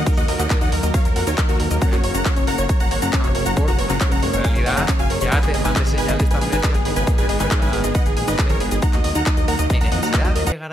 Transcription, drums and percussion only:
0.06 kick loud
0.06 closed hi-hat medium
0.06 shaker medium
0.17 closed hi-hat soft
0.17 shaker soft
0.28 open hi-hat loud
0.39 clap soft
0.39 closed hi-hat medium
0.39 shaker medium
0.50 kick loud
0.50 clap loud
0.50 closed hi-hat medium
0.50 shaker medium
0.61 closed hi-hat medium
0.61 shaker soft
0.72 open hi-hat loud
0.83 closed hi-hat medium
0.83 shaker medium
0.94 kick loud
0.94 closed hi-hat medium
0.94 shaker medium
1.05 closed hi-hat medium
1.05 shaker soft
1.16 open hi-hat loud
1.27 closed hi-hat soft
1.27 shaker medium
1.38 kick loud
1.38 clap loud
1.38 closed hi-hat medium
1.38 shaker medium
1.49 closed hi-hat soft
1.49 shaker soft
1.60 open hi-hat loud
1.71 closed hi-hat medium
1.71 shaker medium
1.82 kick loud
1.82 closed hi-hat medium
1.82 shaker medium
1.93 clap soft
1.93 closed hi-hat soft
1.93 shaker soft
2.04 open hi-hat loud
2.15 closed hi-hat soft
2.15 shaker medium
2.25 kick loud
2.25 clap loud
2.25 closed hi-hat medium
2.25 shaker medium
2.36 closed hi-hat soft
2.36 shaker soft
2.47 open hi-hat loud
2.58 closed hi-hat medium
2.58 shaker medium
2.69 kick loud
2.69 closed hi-hat medium
2.69 shaker medium
2.80 closed hi-hat medium
2.80 shaker soft
2.91 open hi-hat loud
3.02 closed hi-hat medium
3.02 shaker medium
3.13 kick loud
3.13 clap loud
3.13 closed hi-hat medium
3.13 shaker medium
3.24 closed hi-hat medium
3.24 shaker soft
3.35 open hi-hat loud
3.46 closed hi-hat medium
3.46 shaker medium
3.57 kick loud
3.57 closed hi-hat medium
3.57 shaker medium
3.68 closed hi-hat medium
3.68 shaker soft
3.79 open hi-hat loud
3.90 clap soft
3.90 closed hi-hat medium
3.90 shaker medium
4.01 kick loud
4.01 clap loud
4.01 closed hi-hat medium
4.01 shaker medium
4.12 closed hi-hat medium
4.12 shaker soft
4.23 open hi-hat loud
4.34 closed hi-hat medium
4.34 shaker medium
4.44 kick loud
4.44 closed hi-hat medium
4.44 shaker medium
4.55 closed hi-hat medium
4.55 shaker soft
4.66 open hi-hat loud
4.77 closed hi-hat medium
4.77 shaker medium
4.88 kick loud
4.88 clap loud
4.88 closed hi-hat medium
4.88 shaker medium
4.99 closed hi-hat medium
4.99 shaker soft
5.10 open hi-hat loud
5.21 closed hi-hat medium
5.21 shaker medium
5.32 kick loud
5.32 closed hi-hat medium
5.32 shaker medium
5.43 clap soft
5.43 closed hi-hat medium
5.43 shaker soft
5.54 open hi-hat loud
5.65 closed hi-hat medium
5.65 shaker medium
5.76 kick loud
5.76 clap loud
5.76 closed hi-hat medium
5.76 shaker medium
5.87 closed hi-hat medium
5.87 shaker soft
5.98 open hi-hat loud
6.09 closed hi-hat medium
6.09 shaker medium
6.20 kick loud
6.20 closed hi-hat medium
6.20 shaker medium
6.31 closed hi-hat medium
6.31 shaker soft
6.41 open hi-hat loud
6.52 closed hi-hat medium
6.52 shaker medium
6.63 kick loud
6.63 clap loud
6.63 closed hi-hat medium
6.63 shaker medium
6.74 closed hi-hat medium
6.74 shaker soft
6.85 open hi-hat loud
6.96 closed hi-hat medium
6.96 shaker medium
7.07 kick loud
7.07 closed hi-hat medium
7.07 shaker medium
7.18 closed hi-hat medium
7.18 shaker soft
7.29 open hi-hat loud
7.40 clap soft
7.40 closed hi-hat medium
7.40 shaker medium
7.51 kick loud
7.51 clap loud
7.51 closed hi-hat medium
7.51 shaker medium
7.62 closed hi-hat medium
7.62 shaker soft
7.73 open hi-hat loud
7.84 closed hi-hat medium
7.84 shaker medium
7.95 kick loud
7.95 closed hi-hat medium
7.95 shaker medium
8.06 closed hi-hat medium
8.06 shaker soft
8.17 open hi-hat loud
8.28 open hi-hat medium
8.28 shaker medium
8.39 kick loud
8.39 clap loud
8.39 closed hi-hat medium
8.39 shaker medium
8.49 closed hi-hat medium
8.49 shaker soft
8.60 open hi-hat loud
8.71 closed hi-hat medium
8.71 shaker medium
8.82 kick loud
8.82 closed hi-hat medium
8.82 shaker medium
8.93 clap soft
8.93 closed hi-hat medium
8.93 shaker soft
9.04 open hi-hat loud
9.15 closed hi-hat medium
9.15 shaker medium
9.26 kick loud
9.26 clap loud
9.26 closed hi-hat medium
9.26 shaker medium
9.37 closed hi-hat medium
9.37 shaker soft
9.48 open hi-hat loud
9.59 closed hi-hat medium
9.59 shaker medium
9.70 kick loud
9.70 closed hi-hat medium
9.70 shaker soft
9.81 closed hi-hat medium
9.81 shaker soft
9.92 open hi-hat loud
10.03 closed hi-hat medium
10.03 shaker medium
10.14 kick loud
10.14 clap loud
10.14 closed hi-hat medium
10.14 shaker medium
10.25 closed hi-hat medium
10.25 shaker soft
10.36 open hi-hat loud
10.47 closed hi-hat medium
10.47 shaker medium

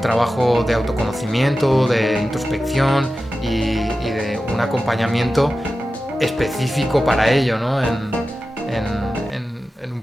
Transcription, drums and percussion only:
0.11 high bongo medium
0.11 high conga soft
0.11 high timbale medium
0.11 claves medium
0.11 maracas medium
0.26 high conga soft
0.40 high bongo medium
0.40 high conga medium
0.40 high timbale medium
0.40 maracas medium
0.55 high bongo soft
0.55 high conga soft
0.55 high timbale medium
0.55 claves medium
0.55 maracas soft
0.70 high bongo medium
0.70 high conga soft
0.70 maracas medium
0.84 high bongo soft
0.84 high conga soft
0.84 high timbale medium
0.98 high bongo soft
0.98 low bongo medium
0.98 high conga medium
0.98 high timbale medium
0.98 low timbale medium
0.98 claves medium
0.98 maracas medium
1.13 high bongo soft
1.13 high conga medium
1.13 high timbale medium
1.13 maracas soft
1.27 high bongo medium
1.27 high conga soft
1.27 maracas medium
1.42 high conga soft
1.42 high timbale medium
1.57 high bongo medium
1.57 high conga medium
1.57 high timbale medium
1.57 claves medium
1.57 maracas medium
1.71 high bongo soft
1.71 high conga medium
1.71 maracas soft
1.86 high bongo medium
1.86 high conga soft
1.86 high timbale medium
1.86 maracas medium
2.00 high bongo soft
2.00 high conga soft
2.15 high bongo soft
2.15 low bongo medium
2.15 high conga medium
2.15 high timbale medium
2.15 low timbale medium
2.15 claves medium
2.15 maracas medium
2.30 high bongo soft
2.30 high conga medium
2.30 high timbale medium
2.30 maracas soft
2.45 high bongo medium
2.45 high conga soft
2.45 high timbale medium
2.45 claves medium
2.45 maracas medium
2.59 high conga soft
2.74 high bongo medium
2.74 high conga medium
2.74 high timbale medium
2.74 maracas medium
2.88 high bongo soft
2.88 high timbale medium
2.88 claves medium
2.88 maracas soft
3.02 high bongo medium
3.02 high conga soft
3.02 maracas medium
3.17 high bongo soft
3.17 high conga soft
3.17 high timbale medium
3.17 maracas medium
3.31 high bongo soft
3.31 low bongo medium
3.31 high conga medium
3.31 high timbale medium
3.31 claves medium
3.31 maracas medium
3.46 high bongo soft
3.46 high timbale medium
3.46 maracas soft
3.60 high bongo medium
3.60 high conga soft
3.60 maracas medium
3.75 high conga soft
3.75 high timbale medium
3.90 high bongo medium
3.90 high conga medium
3.90 high timbale medium
3.90 claves medium
3.90 maracas medium
4.04 high bongo soft
4.04 high conga medium
4.04 maracas soft
4.19 high bongo medium
4.19 high conga soft
4.19 high timbale medium
4.19 maracas medium
4.33 high bongo soft
4.33 high conga soft
4.33 maracas medium
4.48 high bongo soft
4.48 low bongo medium
4.48 high conga medium
4.48 high timbale medium
4.48 claves medium
4.48 maracas medium
4.62 high bongo soft
4.62 high conga medium
4.62 high timbale medium
4.62 maracas soft
4.77 high bongo medium
4.77 high conga soft
4.77 high timbale medium
4.77 claves medium
4.77 maracas medium
4.92 high conga soft
5.06 high bongo medium
5.06 high conga medium
5.06 high timbale medium
5.06 maracas medium
5.21 high bongo soft
5.21 high conga soft
5.21 high timbale medium
5.21 claves medium
5.21 maracas soft
5.36 high bongo medium
5.36 high conga soft
5.36 maracas medium
5.50 high bongo soft
5.50 high conga soft
5.50 high timbale medium
5.65 high bongo soft
5.65 low bongo medium
5.65 high conga medium
5.65 high timbale loud
5.65 low timbale medium
5.65 claves medium
5.65 maracas medium
5.79 high bongo soft
5.79 high timbale medium
5.79 maracas soft
5.94 high bongo medium
5.94 high conga soft
5.94 maracas medium
6.09 high conga soft
6.09 high timbale medium
6.23 high bongo medium
6.23 high conga medium
6.23 high timbale medium
6.23 claves medium
6.23 maracas medium
6.38 high bongo soft
6.38 high conga medium
6.38 maracas soft
6.53 high bongo medium
6.53 high conga soft
6.53 high timbale medium
6.53 maracas medium
6.67 high bongo soft
6.67 high conga soft
6.67 maracas medium
6.82 high bongo soft
6.82 low bongo medium
6.82 high conga medium
6.82 high timbale medium
6.82 low timbale medium
6.82 claves medium
6.82 maracas medium
6.97 high bongo soft
6.97 high timbale medium
6.97 maracas soft
7.10 low bongo medium
7.10 high conga loud
7.10 high timbale medium
7.10 claves loud
7.10 maracas medium
7.25 low bongo medium
7.25 high conga medium
7.25 high timbale medium
7.25 claves medium
7.25 maracas medium
7.83 low bongo medium
7.83 high conga medium
7.83 high timbale loud
7.83 claves loud
7.83 maracas loud
8.13 low bongo loud
8.13 high conga medium
8.13 high timbale loud
8.13 claves medium
8.13 maracas medium
8.27 high bongo medium
8.27 high conga soft
8.27 maracas medium
8.42 high conga soft
8.42 high timbale medium
8.57 high bongo medium
8.57 high conga medium
8.57 high timbale medium
8.57 claves medium
8.57 maracas medium
8.71 high bongo soft
8.71 high conga medium
8.71 maracas soft
8.86 high bongo medium
8.86 high timbale medium
8.86 maracas medium
9.01 high bongo soft
9.01 high conga soft
9.15 high bongo soft
9.15 low bongo medium
9.15 high conga medium
9.15 high timbale medium
9.15 low timbale medium
9.15 claves medium
9.15 maracas medium

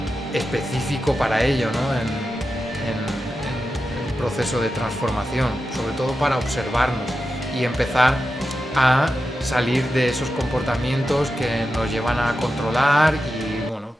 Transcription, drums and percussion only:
0.07 kick medium
0.07 ride medium
0.40 snare loud
0.40 ride loud
0.73 ride medium
1.07 kick loud
1.07 ride medium
1.40 kick medium
1.40 ride medium
1.57 snare soft
1.74 snare loud
1.74 ride loud
2.07 ride medium
2.41 kick loud
2.41 ride medium
2.75 ride medium
3.08 snare loud
3.08 ride loud
3.43 ride medium
3.75 kick loud
3.75 ride medium
4.08 kick medium
4.08 ride medium
4.42 snare loud
4.42 ride medium
4.75 ride medium
5.08 kick loud
5.08 ride medium
5.41 kick medium
5.41 ride medium
5.75 snare loud
5.75 ride medium
6.09 ride medium
6.41 kick loud
6.41 ride medium
6.74 kick medium
6.74 ride medium
7.08 snare loud
7.08 ride medium
7.42 ride medium
7.74 kick loud
7.74 ride medium
8.08 kick medium
8.08 ride medium
8.41 snare loud
8.41 ride loud
8.75 ride medium
9.07 kick loud
9.07 ride medium
9.41 kick medium
9.41 ride medium
9.75 snare loud
9.75 ride medium
10.08 ride medium
10.41 kick loud
10.41 ride medium
10.74 kick medium
10.74 ride medium
11.09 snare loud
11.09 ride medium
11.42 ride medium
11.74 kick loud
11.74 ride medium
12.07 kick medium
12.07 ride medium
12.25 snare soft
12.41 snare loud
12.41 ride loud
12.74 ride medium
13.07 kick loud
13.07 ride medium
13.41 ride medium

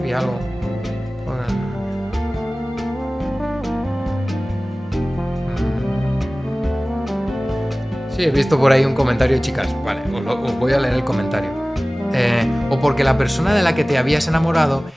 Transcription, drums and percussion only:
0.20 cross-stick medium
0.20 closed hi-hat soft
0.41 kick soft
0.41 closed hi-hat soft
0.62 kick medium
0.62 closed hi-hat medium
0.84 cross-stick medium
0.84 closed hi-hat soft
1.06 closed hi-hat soft
1.27 kick soft
1.27 closed hi-hat soft
1.48 kick medium
1.48 cross-stick medium
1.48 closed hi-hat soft
1.70 closed hi-hat soft
1.92 closed hi-hat soft
2.13 cross-stick medium
2.13 closed hi-hat soft
2.34 kick medium
2.34 closed hi-hat soft
2.56 closed hi-hat soft
2.78 cross-stick medium
2.78 closed hi-hat soft
2.99 closed hi-hat soft
3.20 kick medium
3.20 closed hi-hat soft
3.42 closed hi-hat soft
3.64 cross-stick medium
3.64 closed hi-hat soft
3.86 closed hi-hat soft
4.06 kick medium
4.06 closed hi-hat soft
4.28 cross-stick medium
4.28 closed hi-hat soft
4.49 closed hi-hat soft
4.71 closed hi-hat soft
4.92 kick medium
4.92 cross-stick medium
4.92 closed hi-hat soft
5.13 closed hi-hat soft
5.35 closed hi-hat soft
5.56 cross-stick medium
5.56 closed hi-hat soft
5.78 kick medium
5.78 closed hi-hat soft
6.00 closed hi-hat soft
6.21 cross-stick medium
6.21 closed hi-hat soft
6.42 closed hi-hat soft
6.64 kick medium
6.64 closed hi-hat soft
6.85 closed hi-hat soft
7.07 cross-stick medium
7.07 closed hi-hat soft
7.28 kick soft
7.28 closed hi-hat soft
7.49 kick medium
7.49 closed hi-hat soft
7.71 cross-stick medium
7.71 closed hi-hat soft
7.92 closed hi-hat soft
8.13 kick medium
8.13 closed hi-hat soft
8.34 kick medium
8.34 cross-stick medium
8.34 closed hi-hat soft
8.55 closed hi-hat soft
8.78 closed hi-hat soft
8.99 cross-stick medium
8.99 closed hi-hat soft
9.20 kick medium
9.20 closed hi-hat soft
9.42 closed hi-hat soft
9.63 cross-stick medium
9.63 closed hi-hat soft
9.84 closed hi-hat soft
10.05 kick medium
10.05 closed hi-hat soft
10.26 closed hi-hat soft
10.47 cross-stick medium
10.47 closed hi-hat soft
10.69 closed hi-hat soft
10.90 kick medium
10.90 closed hi-hat soft
11.12 cross-stick medium
11.12 closed hi-hat soft
11.33 closed hi-hat soft
11.55 closed hi-hat soft
11.76 kick medium
11.76 cross-stick medium
11.76 closed hi-hat soft
11.97 closed hi-hat soft
12.18 closed hi-hat soft
12.40 cross-stick medium
12.61 kick medium
12.61 closed hi-hat soft
12.83 closed hi-hat soft
13.04 cross-stick medium
13.04 closed hi-hat soft
13.25 closed hi-hat soft
13.46 kick medium
13.46 closed hi-hat soft
13.68 closed hi-hat soft
13.89 cross-stick medium
13.89 closed hi-hat soft
14.11 kick medium
14.11 closed hi-hat soft
14.32 kick medium
14.32 closed hi-hat soft
14.54 cross-stick medium
14.75 closed hi-hat soft

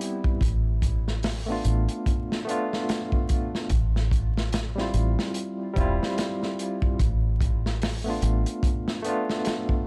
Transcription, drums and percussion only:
0.01 closed hi-hat medium
0.24 kick medium
0.41 kick loud
0.41 closed hi-hat medium
0.82 kick medium
0.82 closed hi-hat medium
1.08 snare soft
1.23 snare loud
1.23 open hi-hat medium
1.65 closed hi-hat medium
1.89 closed hi-hat soft
2.06 kick medium
2.06 closed hi-hat medium
2.32 snare soft
2.49 closed hi-hat medium
2.73 snare soft
2.89 snare loud
2.89 closed hi-hat medium
3.12 kick medium
3.29 kick medium
3.29 closed hi-hat medium
3.55 snare soft
3.70 kick loud
3.70 closed hi-hat medium
3.96 snare soft
4.11 kick medium
4.11 closed hi-hat medium
4.37 snare soft
4.53 snare loud
4.53 closed hi-hat medium
4.78 snare soft
4.94 closed hi-hat medium
5.19 snare medium
5.34 closed hi-hat medium
5.76 kick medium
5.76 closed hi-hat medium
6.03 snare medium
6.18 snare medium
6.18 closed hi-hat medium
6.43 snare soft
6.59 closed hi-hat medium
6.82 kick medium
6.99 kick loud
6.99 closed hi-hat medium
7.41 kick medium
7.41 closed hi-hat medium
7.66 snare soft
7.82 snare loud
7.82 open hi-hat medium
8.22 closed hi-hat medium
8.46 closed hi-hat soft
8.63 kick loud
8.63 closed hi-hat medium
8.88 snare medium
9.05 closed hi-hat medium
9.30 snare soft
9.45 snare loud
9.45 closed hi-hat medium
9.69 kick medium

